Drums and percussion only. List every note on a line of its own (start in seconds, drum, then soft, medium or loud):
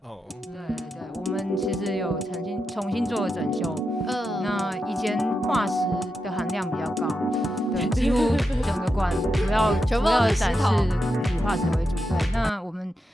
0.30 closed hi-hat medium
0.43 closed hi-hat medium
0.68 tambourine soft
0.68 high conga medium
0.78 closed hi-hat medium
0.78 tambourine medium
0.91 closed hi-hat medium
0.91 tambourine soft
1.02 tambourine medium
1.15 closed hi-hat soft
1.15 tambourine soft
1.15 high conga medium
1.26 closed hi-hat medium
1.26 tambourine medium
1.39 closed hi-hat medium
1.62 closed hi-hat soft
1.62 tambourine soft
1.62 high conga medium
1.73 closed hi-hat medium
1.73 tambourine soft
1.73 low conga loud
1.86 closed hi-hat medium
1.86 tambourine soft
1.98 tambourine medium
2.09 tambourine soft
2.09 low conga medium
2.20 closed hi-hat medium
2.20 tambourine soft
2.34 closed hi-hat soft
2.45 tambourine medium
2.58 tambourine soft
2.58 high conga medium
2.69 closed hi-hat medium
2.69 tambourine medium
2.81 closed hi-hat medium
2.81 tambourine soft
3.05 closed hi-hat soft
3.05 tambourine soft
3.05 high conga medium
3.16 closed hi-hat medium
3.29 closed hi-hat medium
3.53 closed hi-hat soft
3.64 closed hi-hat medium
3.64 tambourine medium
3.64 low conga medium
3.76 closed hi-hat medium
3.76 tambourine soft
3.87 tambourine medium
4.00 tambourine soft
4.00 low conga medium
4.11 closed hi-hat medium
4.11 tambourine medium
4.25 closed hi-hat soft
4.35 tambourine medium
4.47 tambourine soft
4.47 high conga medium
4.59 closed hi-hat medium
4.59 tambourine soft
4.72 closed hi-hat soft
4.72 tambourine soft
4.96 closed hi-hat soft
4.96 tambourine soft
4.96 high conga medium
5.07 closed hi-hat medium
5.07 tambourine soft
5.20 closed hi-hat soft
5.30 tambourine medium
5.42 closed hi-hat soft
5.42 tambourine soft
5.42 high conga medium
5.54 closed hi-hat medium
5.54 tambourine medium
5.54 low conga medium
5.67 closed hi-hat soft
5.67 tambourine soft
5.78 tambourine medium
5.91 tambourine soft
5.91 low conga loud
6.02 closed hi-hat medium
6.02 tambourine soft
6.15 closed hi-hat soft
6.15 tambourine soft
6.25 tambourine medium
6.38 closed hi-hat soft
6.38 tambourine soft
6.38 high conga loud
6.49 closed hi-hat medium
6.49 tambourine soft
6.62 closed hi-hat soft
6.62 tambourine soft
6.73 tambourine medium
6.86 closed hi-hat soft
6.86 tambourine soft
6.86 high conga medium
6.97 closed hi-hat medium
7.10 closed hi-hat soft
7.20 tambourine medium
7.33 closed hi-hat soft
7.44 closed hi-hat medium
7.44 tambourine soft
7.44 low conga medium
7.57 closed hi-hat soft
7.57 tambourine soft
7.68 tambourine medium
7.81 closed hi-hat soft
7.81 tambourine soft
7.81 low conga medium
7.92 kick loud
7.92 closed hi-hat medium
8.05 closed hi-hat soft
8.16 open hi-hat loud
8.16 tambourine medium
8.29 tambourine soft
8.29 high conga medium
8.40 kick loud
8.40 clap loud
8.40 closed hi-hat medium
8.52 closed hi-hat soft
8.52 tambourine soft
8.63 open hi-hat loud
8.76 closed hi-hat soft
8.76 tambourine soft
8.76 high conga medium
8.87 kick loud
8.87 closed hi-hat medium
9.00 closed hi-hat soft
9.00 tambourine soft
9.11 open hi-hat loud
9.24 closed hi-hat soft
9.24 tambourine soft
9.24 high conga medium
9.34 kick loud
9.34 clap loud
9.34 closed hi-hat medium
9.34 tambourine soft
9.34 low conga medium
9.48 closed hi-hat soft
9.59 open hi-hat loud
9.71 tambourine soft
9.71 low conga medium
9.83 kick loud
9.83 closed hi-hat medium
9.83 tambourine medium
9.95 closed hi-hat soft
10.06 open hi-hat loud
10.06 tambourine medium
10.19 tambourine soft
10.19 high conga medium
10.30 kick loud
10.30 clap loud
10.30 closed hi-hat medium
10.43 closed hi-hat medium
10.43 tambourine soft
10.54 open hi-hat loud
10.67 closed hi-hat soft
10.67 tambourine soft
10.67 high conga medium
10.78 kick loud
10.78 closed hi-hat medium
10.91 closed hi-hat medium
11.02 open hi-hat medium
11.14 closed hi-hat soft
11.14 tambourine soft
11.25 kick loud
11.25 clap loud
11.25 closed hi-hat medium
11.25 tambourine soft
11.25 low conga medium
11.38 closed hi-hat medium
11.49 open hi-hat loud
11.49 tambourine medium
11.62 tambourine soft
11.62 low conga medium
11.73 kick loud
11.73 closed hi-hat medium
11.86 closed hi-hat medium
11.86 tambourine soft
11.97 open hi-hat loud
11.97 tambourine medium
12.10 tambourine soft
12.10 high conga medium
12.21 kick loud
12.21 clap loud
12.21 closed hi-hat medium
12.34 closed hi-hat medium
12.45 open hi-hat loud
12.45 tambourine medium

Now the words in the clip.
哦，对对对，我们其实有重新重新做了整修。嗯，那以前化石的含量比较高，对， 几乎整个馆主要全部主要都是石头展示以化石为主。对，那我们